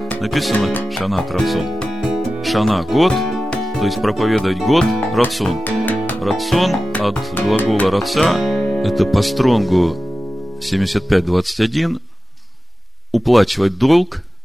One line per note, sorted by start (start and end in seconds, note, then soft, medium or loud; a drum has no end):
0.00 0.10 C#4 soft
0.10 0.31 F3 soft
0.10 0.31 G#3 soft
0.10 0.32 C#4 soft
0.10 0.31 F4 soft
0.10 muted nylon-string guitar stroke medium
0.10 cajon slap loud
0.10 clap medium
0.31 0.53 G#3 soft
0.31 0.38 C#4 soft
0.31 0.53 C#4 soft
0.31 0.39 F4 soft
0.31 0.53 F4 soft
0.31 0.39 G#4 medium
0.31 cajon bass medium
0.39 0.43 G#3 medium
0.39 0.43 C#4 medium
0.39 0.43 F4 medium
0.39 0.44 G#4 medium
0.44 0.47 G#3 medium
0.44 0.48 C#4 medium
0.44 0.48 F4 medium
0.44 0.48 G#4 medium
0.48 0.52 G#3 medium
0.48 0.52 C#4 medium
0.48 0.52 F4 medium
0.48 0.53 G#4 medium
0.53 0.74 C#3 medium
0.53 0.74 G#3 medium
0.53 0.74 C#4 medium
0.53 0.74 F4 medium
0.53 0.73 G#4 medium
0.53 muted nylon-string guitar stroke medium
0.53 clap medium
0.74 0.95 C#4 soft
0.74 0.95 F4 soft
0.74 0.95 G#4 medium
0.74 cajon slap medium
0.74 clap medium
0.96 muted nylon-string guitar stroke medium
0.96 cajon slap medium
0.96 clap medium
1.17 1.38 G#3 soft
1.17 1.39 C#4 soft
1.17 1.38 F4 soft
1.17 1.38 G#4 medium
1.17 cajon bass medium
1.38 1.59 E2 medium
1.38 1.60 B2 medium
1.38 1.59 E3 medium
1.38 1.60 E3 medium
1.38 1.60 G#3 medium
1.38 1.60 B3 medium
1.38 1.59 E4 medium
1.38 1.58 G#4 medium
1.38 cajon bass loud
1.59 1.81 E3 soft
1.59 1.81 G#3 soft
1.59 1.81 B3 soft
1.59 1.81 E4 soft
1.59 1.81 E4 medium
1.59 1.81 G#4 medium
1.81 2.02 G#3 medium
1.81 2.03 B3 medium
1.81 2.03 E4 medium
1.81 2.02 G#4 medium
1.81 muted nylon-string guitar stroke medium
1.81 cajon slap loud
2.03 2.24 E3 soft
2.03 2.24 G#3 soft
2.03 2.24 B3 soft
2.03 2.24 E4 soft
2.03 2.24 E4 medium
2.03 2.24 G#4 medium
2.03 cajon bass medium
2.24 2.45 E2 medium
2.24 2.45 B2 medium
2.24 2.46 E3 medium
2.24 2.46 G#3 medium
2.24 2.45 B3 medium
2.24 2.44 E4 medium
2.24 muted nylon-string guitar stroke medium
2.46 2.66 E3 soft
2.46 2.67 G#3 soft
2.46 2.67 B3 soft
2.46 2.89 B3 medium
2.46 2.67 E4 medium
2.46 2.88 E4 medium
2.46 2.87 G#4 medium
2.67 muted nylon-string guitar stroke medium
2.67 cajon slap loud
2.88 3.09 E3 soft
2.88 3.10 G#3 soft
2.88 3.10 B3 soft
2.88 3.10 B3 medium
2.88 3.09 E4 medium
2.88 3.10 E4 medium
2.88 3.09 G#4 medium
2.88 cajon slap soft
3.10 3.31 D3 medium
3.10 3.31 A3 medium
3.10 3.31 D4 loud
3.10 3.31 D4 medium
3.10 3.30 F#4 medium
3.10 3.31 F#4 medium
3.10 3.30 A4 medium
3.10 cajon bass loud
3.31 3.52 A3 soft
3.31 3.52 D4 soft
3.31 3.52 F#4 soft
3.31 3.52 F#4 medium
3.31 3.52 A4 medium
3.52 3.73 A3 medium
3.52 3.74 D4 medium
3.52 3.74 F#4 medium
3.52 3.73 A4 medium
3.52 muted nylon-string guitar stroke medium
3.52 cajon slap loud
3.74 3.95 A3 soft
3.74 3.96 D4 soft
3.74 3.95 D4 soft
3.74 3.95 F#4 soft
3.74 3.95 F#4 medium
3.74 3.95 A4 medium
3.74 cajon bass medium
3.95 4.16 D3 medium
3.95 4.17 A3 medium
3.95 4.17 D4 medium
3.95 4.16 F#4 medium
3.95 muted nylon-string guitar stroke medium
3.95 cajon slap soft
4.17 4.38 A3 soft
4.17 4.38 D4 soft
4.17 4.60 D4 medium
4.17 4.38 F#4 medium
4.17 4.59 F#4 medium
4.17 4.59 A4 medium
4.38 muted nylon-string guitar stroke medium
4.38 cajon slap medium
4.59 4.81 A3 soft
4.59 4.81 D4 soft
4.59 4.80 F#4 soft
4.59 4.81 F#4 medium
4.59 4.81 A4 medium
4.81 5.23 A2 medium
4.81 5.23 E3 medium
4.81 5.02 A3 medium
4.81 5.24 A3 medium
4.81 5.02 B3 medium
4.81 5.24 B3 medium
4.81 5.23 E4 medium
4.81 5.02 E4 loud
4.81 5.02 A4 medium
4.81 cajon bass loud
5.03 5.24 B3 soft
5.03 5.24 E4 medium
5.03 5.23 A4 medium
5.24 5.66 A3 soft
5.24 5.66 B3 soft
5.24 5.66 E4 soft
5.24 muted nylon-string guitar stroke medium
5.24 cajon slap loud
5.24 clap medium
5.45 5.66 B3 soft
5.45 5.67 E4 medium
5.45 5.66 A4 medium
5.45 cajon bass medium
5.67 5.87 A3 medium
5.67 5.88 B3 medium
5.67 5.88 E4 medium
5.67 5.87 A4 medium
5.67 muted nylon-string guitar stroke medium
5.67 clap loud
5.75 5.78 E3 soft
5.75 5.78 A3 soft
5.75 5.79 B3 medium
5.75 5.79 E4 medium
5.79 5.82 E3 medium
5.79 5.83 A3 medium
5.79 5.83 B3 medium
5.79 5.84 E4 medium
5.83 5.87 E3 medium
5.83 5.87 A3 medium
5.83 5.88 B3 medium
5.83 5.88 E4 medium
5.88 6.09 A2 medium
5.88 6.08 E3 medium
5.88 6.09 A3 medium
5.88 6.09 B3 medium
5.88 6.09 B3 soft
5.88 6.09 E4 medium
5.88 6.09 A4 medium
5.88 clap medium
6.09 6.30 E3 soft
6.09 6.30 A3 soft
6.09 6.30 B3 soft
6.09 6.30 E4 soft
6.09 muted nylon-string guitar stroke medium
6.09 cajon slap loud
6.09 clap medium
6.31 6.52 A3 soft
6.31 6.52 B3 soft
6.31 6.51 E4 soft
6.31 6.52 E4 medium
6.31 6.51 A4 medium
6.51 6.72 C#3 medium
6.51 6.94 C#3 medium
6.51 6.94 F3 medium
6.51 6.73 G#3 medium
6.51 6.94 G#3 medium
6.51 6.73 C#4 loud
6.51 6.94 C#4 medium
6.51 6.73 F4 loud
6.51 6.93 F4 medium
6.51 6.72 G#4 medium
6.51 cajon bass loud
6.73 6.93 C#4 soft
6.73 6.94 F4 medium
6.73 6.94 G#4 medium
6.94 7.37 G#3 soft
6.94 7.36 C#4 soft
6.94 7.36 F4 soft
6.94 muted nylon-string guitar stroke medium
6.94 cajon slap loud
6.94 clap medium
7.16 7.36 C#4 soft
7.16 7.37 F4 medium
7.16 7.36 G#4 medium
7.16 cajon bass medium
7.37 7.58 C#3 medium
7.37 7.58 G#3 medium
7.37 7.58 C#4 medium
7.37 7.58 F4 loud
7.37 7.57 G#4 medium
7.37 muted nylon-string guitar stroke medium
7.37 cajon slap soft
7.37 clap medium
7.49 7.52 F3 medium
7.49 7.53 G#3 soft
7.49 7.53 C#4 medium
7.49 7.53 F4 medium
7.54 7.57 F3 medium
7.54 7.57 G#3 medium
7.54 7.58 C#4 medium
7.54 7.58 F4 medium
7.58 7.79 C#3 medium
7.58 7.78 F3 medium
7.58 7.79 G#3 medium
7.58 7.79 C#4 medium
7.58 7.80 C#4 soft
7.58 7.80 F4 medium
7.58 7.79 G#4 medium
7.58 cajon slap soft
7.58 clap medium
7.79 8.00 F3 medium
7.79 8.01 G#3 soft
7.79 8.00 C#4 medium
7.79 7.99 F4 soft
7.79 muted nylon-string guitar stroke medium
7.79 cajon slap medium
7.79 clap medium
8.01 8.13 G#3 soft
8.01 8.13 C#4 soft
8.01 8.14 F4 soft
8.01 8.13 F4 medium
8.01 8.14 G#4 medium
8.01 cajon slap soft
8.13 8.17 F3 soft
8.13 8.17 G#3 medium
8.13 8.17 G#3 soft
8.13 8.18 C#4 medium
8.13 8.18 C#4 soft
8.13 8.18 F4 medium
8.13 8.18 F4 soft
8.13 8.18 G#4 medium
8.18 8.22 F3 medium
8.18 8.22 G#3 medium
8.18 8.22 C#4 medium
8.18 8.22 F4 medium
8.18 8.23 F4 medium
8.18 8.23 G#4 medium
8.22 11.26 C#3 medium
8.22 11.27 F3 medium
8.22 11.27 G#3 medium
8.22 11.27 C#4 medium
8.22 11.27 F4 loud
8.22 11.28 F4 medium
8.22 11.28 G#4 loud
8.22 cajon bass loud
8.22 clap loud